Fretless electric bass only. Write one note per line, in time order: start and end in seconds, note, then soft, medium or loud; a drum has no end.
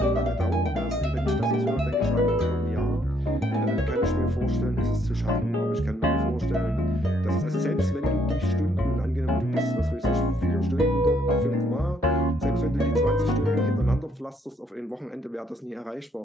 0.00 0.34 A#1 medium
0.39 0.76 F2 medium
0.76 0.98 A#1 medium
1.01 1.35 D2 medium
1.39 1.72 A#2 medium
1.76 1.88 D2 medium
1.90 muted fretless electric bass stroke soft
2.02 2.35 A1 medium
2.40 2.78 E2 medium
2.77 2.99 A1 medium
3.02 3.36 C#2 medium
3.41 3.73 A2 medium
3.77 3.89 C#2 medium
3.91 muted fretless electric bass stroke soft
4.03 4.36 F1 loud
4.41 4.80 B1 medium
4.78 5.00 G#1 medium
5.03 5.36 A#1 medium
5.42 5.74 A#2 medium
5.78 5.90 D2 medium
5.91 muted fretless electric bass stroke soft
6.02 6.36 D#2 medium
6.41 6.78 A#1 medium
6.78 7.00 D#2 medium
7.03 7.36 F#2 medium
7.41 7.73 D#3 medium
7.78 7.90 F#2 medium
7.91 muted fretless electric bass stroke soft
8.04 8.37 B1 medium
8.42 8.80 F#2 medium
8.79 9.00 B1 medium
9.03 9.37 D#2 medium
9.42 9.74 B2 medium
9.78 9.90 D#2 medium
9.92 muted fretless electric bass stroke soft
10.04 10.37 A#1 medium
10.42 10.80 F2 medium
10.78 11.00 A#1 loud
11.03 11.37 C#2 medium
11.42 11.74 A#2 medium
11.79 11.91 C#2 medium
11.92 muted fretless electric bass stroke soft
12.03 12.37 D#2 loud
12.42 12.79 A#1 medium
12.79 13.01 D#2 loud
13.04 13.38 G#1 medium
13.42 13.75 G#2 medium
13.80 13.92 C2 medium
13.94 muted fretless electric bass stroke soft